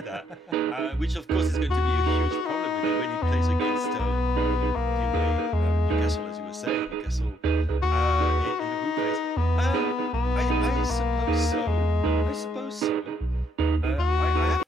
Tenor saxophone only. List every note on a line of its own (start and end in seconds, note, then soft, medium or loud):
1.71 2.48 F#4 loud
2.46 3.24 D#4 medium
3.22 3.60 B3 loud
3.61 3.96 B3 loud
3.99 4.77 B3 medium
4.75 5.54 A#3 medium
5.53 6.67 G#3 medium
7.83 8.61 F#4 loud
8.60 9.38 D#4 medium
9.37 10.13 B3 medium
10.13 10.92 B3 medium
10.90 11.69 A#3 medium
11.67 12.82 G#3 medium
13.99 14.63 F#4 loud